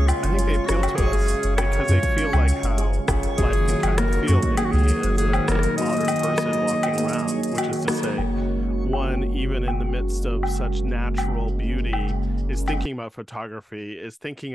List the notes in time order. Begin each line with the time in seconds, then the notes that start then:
Already playing: C#2 F#2 C#3 G#3 A#3 C#4 F4 C#5 F5
0.07 F4, cabasa, low woodblock
0.23 F#1, closed hi-hat, cabasa
0.38 G#4, closed hi-hat, cabasa
0.54 cabasa
0.66 F#1 C#4 F#4 G#4, cross-stick, cabasa
0.83 closed hi-hat, cabasa, low woodblock
0.95 F#1 F#2 G#4, kick, closed hi-hat, cabasa
1.13 closed hi-hat, cabasa
1.28 cabasa
1.43 F#1, closed hi-hat, cabasa
1.56 C#4 C#5, cross-stick, closed hi-hat, cabasa, low woodblock
1.73 closed hi-hat, cabasa
1.88 F#2 F4, cabasa
2.03 kick, closed hi-hat, cabasa
2.18 C#4, closed hi-hat, cabasa
2.33 C#2, cabasa, low woodblock
2.48 cabasa
2.63 F#1, closed hi-hat, cabasa
2.78 G#4, closed hi-hat, cabasa
2.93 cabasa
3.08 F#1 C#4 F4 G#4, kick, cross-stick, cabasa, low woodblock
3.23 closed hi-hat, cabasa
3.37 F#1 F#2 D#3 F#3 A#3 F#4 G#4, kick, closed hi-hat, cabasa
3.53 closed hi-hat, cabasa
3.68 cabasa
3.83 F#1, closed hi-hat, cabasa, low woodblock
3.97 A#3 A#4, cross-stick, closed hi-hat, cabasa
4.13 closed hi-hat, cabasa
4.27 F#2 C#4 F#4, cabasa
4.42 D#4, kick, closed hi-hat, cabasa
4.57 A#3 G#4, closed hi-hat, cabasa, low woodblock
4.65 F#4
4.71 C#2 G#4, cabasa
4.78 cabasa
4.83 cabasa
4.88 cabasa
4.99 cabasa
5.03 F#1, closed hi-hat, cabasa
5.17 F#4 G#4, closed hi-hat, cabasa
5.33 cabasa, low woodblock
5.48 F#1 A#3 D#4 F#4 A#4, cross-stick, cabasa
5.52 cross-stick
5.55 cross-stick
5.59 cross-stick
5.63 closed hi-hat, cabasa
5.77 F#2 G#4 D#5, closed hi-hat, cabasa
5.82 cabasa
5.86 cabasa
5.89 closed hi-hat, cabasa
5.93 closed hi-hat, cabasa
5.97 closed hi-hat, cabasa
6.01 closed hi-hat, cabasa
6.05 closed hi-hat, cabasa, low woodblock
6.08 closed hi-hat, cabasa
6.16 closed hi-hat
6.19 closed hi-hat
6.23 closed hi-hat, cabasa
6.38 A#3, cross-stick, closed hi-hat, cabasa
6.53 closed hi-hat, cabasa
6.68 D#4, cabasa
6.83 closed hi-hat, cabasa, low woodblock
6.93 cabasa
6.98 A#3, closed hi-hat, cabasa
7.03 cabasa
7.08 cabasa
7.13 closed hi-hat, cabasa
7.19 cabasa
7.28 cabasa
7.43 closed hi-hat, cabasa
7.48 cabasa
7.51 cabasa
7.55 F#4, closed hi-hat, cabasa, low woodblock
7.58 cabasa
7.73 closed hi-hat, cabasa
7.88 A#3 D#4 F#4, cross-stick, cabasa
8.03 closed hi-hat, cabasa
8.17 F#1 C#3 G#3 A#3 F#4, cabasa, low woodblock
8.33 cabasa
8.48 cabasa
8.63 cabasa
8.78 cabasa
8.93 cabasa, low woodblock
9.08 cabasa
9.23 cabasa
9.38 cabasa
9.53 cabasa
9.68 cabasa, low woodblock
9.83 cabasa
9.98 cabasa
10.13 cabasa
10.28 cabasa
10.43 cabasa, low woodblock
10.58 cabasa
10.74 cabasa
10.88 cabasa
11.03 cabasa
11.18 cabasa, low woodblock
11.33 cabasa
11.48 cabasa
11.63 cabasa
11.78 cabasa
11.93 cabasa, low woodblock
12.08 cabasa
12.23 cabasa
12.38 cabasa
12.53 cabasa
12.68 cabasa, low woodblock